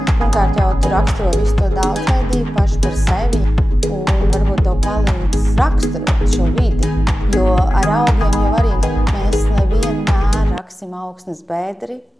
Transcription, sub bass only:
0.21 0.50 G#1 loud
0.58 0.88 G#1 medium
0.96 1.25 G#1 loud
1.33 1.63 G#1 loud
1.71 1.78 F#1 medium
2.21 2.28 F#1 loud
2.58 2.88 G#1 medium
2.96 3.25 G#1 loud
3.33 3.63 G#1 loud
3.71 3.78 G#1 medium
4.21 4.50 G#1 loud
4.58 4.88 G#1 loud
4.96 5.25 G#1 loud
5.33 5.63 G#1 loud
5.71 5.78 G#1 medium
6.21 6.50 G#1 loud
6.58 6.88 G#1 medium
6.96 7.25 G#1 loud
7.33 7.63 G#1 loud
7.71 7.78 G#1 loud
8.21 8.50 G#1 loud
8.58 8.88 G#1 medium
8.96 9.25 G#1 loud
9.33 9.63 G#1 loud
9.71 9.78 G#1 loud
10.21 10.50 G#1 medium

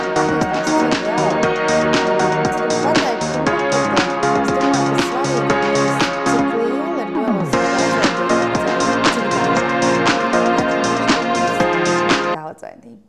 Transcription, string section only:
0.00 3.43 F#3 medium
0.00 3.43 A#3 medium
0.00 3.43 D#4 medium
3.47 7.49 F3 medium
3.47 7.49 G#3 medium
3.47 7.49 C#4 medium
7.53 11.56 C#3 medium
7.53 12.35 F3 medium
7.53 11.56 A#3 medium
7.53 12.35 F4 medium
7.53 12.35 C5 medium
11.60 12.35 D#3 medium
11.60 12.35 G#3 medium

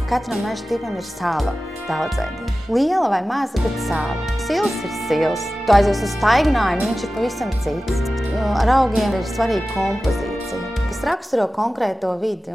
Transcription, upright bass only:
0.00 1.40 A#1 medium
1.40 2.08 F1 medium
2.12 2.45 G1 medium
3.56 4.24 A#1 loud
4.29 5.69 A1 medium
5.73 6.41 A#1 loud
6.45 7.85 A1 medium
7.88 8.56 C2 loud
8.60 10.04 A#1 medium
10.04 10.73 F1 loud
10.77 11.10 G1 medium

